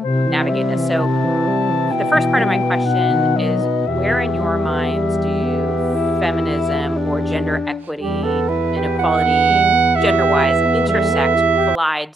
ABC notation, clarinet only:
X:1
M:4/4
L:1/8
Q:1/4=60
K:Em
V:1 name="Clarinet"
c e a2 g2 f ^d | e6 z2 | z4 G B A G |]